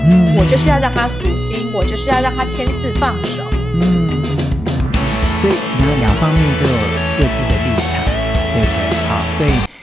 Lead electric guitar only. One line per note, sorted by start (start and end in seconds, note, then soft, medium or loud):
0.00 0.41 E5 loud
0.37 0.92 B4 medium
0.93 1.21 B4 medium
1.21 4.32 G#4 medium
5.83 6.10 A4 medium
6.10 6.67 B4 medium
6.67 6.95 A4 medium
6.97 7.24 C#5 medium
7.24 7.51 E5 loud
7.52 7.80 E5 loud
7.79 8.08 F#5 loud
8.07 9.16 E5 loud